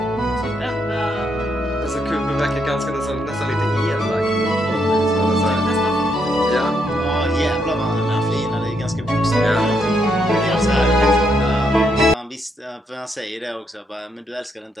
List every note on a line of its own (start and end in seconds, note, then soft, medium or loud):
0.00 0.18 A1 medium
0.00 0.18 A2 medium
0.00 0.18 A3 medium
0.00 0.20 A3 medium
0.00 0.17 A4 medium
0.00 0.19 A4 medium
0.00 0.38 B4 medium
0.00 0.19 A5 medium
0.17 0.42 B1 medium
0.17 0.42 B2 medium
0.17 0.42 B3 medium
0.17 0.42 B4 medium
0.17 0.43 B4 medium
0.17 0.42 B5 medium
0.42 1.11 G#1 medium
0.42 1.11 G#2 medium
0.42 1.82 G#3 medium
0.42 3.25 G#3 soft
0.42 1.82 E4 medium
0.42 1.83 B4 medium
0.42 0.67 C#5 medium
0.42 1.16 E5 medium
0.42 0.51 C#6 medium
0.42 3.06 E6 medium
0.67 0.91 B4 medium
0.67 0.76 B5 medium
0.92 1.15 G#4 medium
0.92 1.15 G#5 medium
1.14 1.87 B1 soft
1.14 1.87 B2 soft
1.14 1.39 F#4 medium
1.14 1.86 D#5 medium
1.14 1.23 F#5 medium
1.39 1.63 E4 medium
1.39 1.47 E5 medium
1.62 1.71 D#4 medium
1.62 1.86 D#5 medium
1.86 3.26 C#2 medium
1.86 3.26 C#3 medium
1.86 3.26 G#3 medium
1.86 3.26 E4 medium
1.86 2.10 E4 medium
1.86 3.27 E4 medium
1.86 3.27 C#5 medium
1.86 2.10 E5 medium
2.10 2.34 G#4 medium
2.10 2.33 G#5 medium
2.34 2.58 E4 medium
2.34 2.58 E5 medium
3.28 3.96 G#1 medium
3.28 3.97 G#2 medium
3.28 3.98 G#3 medium
3.28 4.02 G#3 medium
3.28 3.97 G#3 medium
3.28 3.98 E4 medium
3.28 4.67 E4 medium
3.28 3.51 G#4 medium
3.28 4.02 B4 medium
3.28 3.51 G#5 medium
3.28 4.69 E6 medium
3.52 3.76 B4 medium
3.52 3.77 B5 medium
3.75 4.00 C#5 medium
3.75 3.85 C#6 medium
4.00 4.70 G1 medium
4.00 4.70 G2 medium
4.00 6.15 A3 medium
4.00 4.69 A3 medium
4.00 6.11 A3 medium
4.00 4.70 E4 medium
4.00 6.59 A4 medium
4.00 4.10 D5 medium
4.00 5.15 E5 medium
4.00 4.08 D6 medium
4.23 4.33 C#5 medium
4.23 4.47 C#6 medium
4.48 4.72 B4 medium
4.48 4.71 B5 medium
4.71 6.15 F#1 medium
4.71 6.15 F#2 medium
4.71 6.12 A3 medium
4.71 7.57 D4 medium
4.71 6.13 D4 medium
4.71 6.12 A4 medium
4.71 6.12 A5 loud
4.71 8.02 D6 medium
5.41 5.64 D5 medium
5.65 5.91 B4 medium
5.89 6.13 C#5 medium
6.13 6.86 D2 medium
6.13 6.86 F#3 medium
6.13 6.84 F#3 medium
6.13 6.61 F#3 medium
6.13 6.85 D4 medium
6.13 6.62 B4 medium
6.13 6.89 D5 medium
6.13 6.63 B5 loud
6.63 6.87 A4 medium
6.63 6.87 A5 medium
6.86 7.61 E1 medium
6.86 7.61 E2 medium
6.86 7.60 E3 medium
6.86 8.84 E3 medium
6.86 8.80 E3 medium
6.86 7.59 D4 medium
6.86 6.95 G#4 medium
6.86 7.61 B4 medium
6.86 7.63 B4 medium
6.86 7.12 G#5 medium
7.10 7.18 E4 medium
7.10 7.37 E5 medium
7.35 7.43 G#4 medium
7.35 7.61 G#5 medium
7.60 8.85 A1 medium
7.60 7.67 A2 soft
7.60 8.86 A2 medium
7.60 8.82 E3 medium
7.60 8.84 C#4 medium
7.60 8.81 A4 medium
7.60 8.84 A4 medium
7.60 8.70 C#5 medium
7.60 8.84 A5 medium
7.68 7.74 A2 soft
7.75 7.83 A2 soft
7.84 7.90 A2 soft
7.91 7.98 A2 soft
7.99 8.06 A2 soft
8.07 8.14 A2 soft
8.15 8.22 A2 soft
8.23 8.29 A2 medium
8.30 8.37 A2 medium
8.30 8.80 C#6 medium
8.38 8.44 A2 medium
8.45 8.52 A2 medium
8.53 8.59 A2 medium
8.60 8.67 A2 medium
8.68 8.75 A2 medium
8.76 8.82 A2 medium
8.83 8.90 A2 medium
8.91 8.97 A2 medium
8.98 9.06 A2 medium
9.08 9.72 A1 loud
9.08 9.77 A2 medium
9.08 9.31 C#4 medium
9.08 9.17 C#4 medium
9.08 9.77 A4 medium
9.08 9.31 C#5 loud
9.08 9.17 C#5 medium
9.08 9.14 E5 medium
9.08 9.16 C#6 medium
9.31 9.43 B3 medium
9.31 9.57 B3 medium
9.31 9.43 B4 medium
9.31 9.57 B4 medium
9.31 9.54 D5 medium
9.31 9.40 B5 loud
9.54 9.65 A3 medium
9.54 9.81 A3 medium
9.54 9.66 A3 medium
9.54 9.65 E4 medium
9.54 9.67 A4 medium
9.54 9.81 A4 medium
9.54 9.81 C#5 medium
9.54 9.80 A5 loud
9.80 10.45 A1 medium
9.80 10.04 G#3 medium
9.80 10.05 G#3 medium
9.80 10.05 G#4 medium
9.80 10.02 B4 medium
9.80 10.53 C#5 medium
9.80 10.05 G#5 loud
10.03 10.29 F#3 medium
10.03 10.12 F#4 medium
10.03 10.29 F#4 medium
10.03 10.09 A4 medium
10.03 10.29 F#5 loud
10.27 10.38 E3 medium
10.27 10.54 E3 medium
10.27 10.37 A3 medium
10.27 10.37 E4 medium
10.27 10.54 E4 medium
10.27 10.53 E4 medium
10.27 10.38 E4 medium
10.27 10.33 G#4 medium
10.27 10.54 E5 loud
10.53 11.17 B1 loud
10.53 11.72 G#3 loud
10.53 11.74 G#3 loud
10.53 11.74 G#4 loud
10.53 11.72 G#4 loud
10.53 11.71 B4 loud
10.53 11.26 B4 loud
10.53 11.74 G#5 loud
11.02 11.10 G#3 medium
11.02 11.10 D4 loud
11.24 11.89 C#2 loud
11.24 11.96 E5 loud
11.73 11.83 A3 medium
11.73 11.81 E4 loud
11.97 12.14 D2 loud
11.97 12.14 A3 medium
11.97 12.06 E4 loud
11.97 12.10 E4 loud
11.97 12.14 F#4 loud
11.97 12.14 A4 loud
11.97 12.14 E5 loud
11.97 12.09 E5 loud
11.97 12.14 G#5 loud
11.97 12.14 E6 loud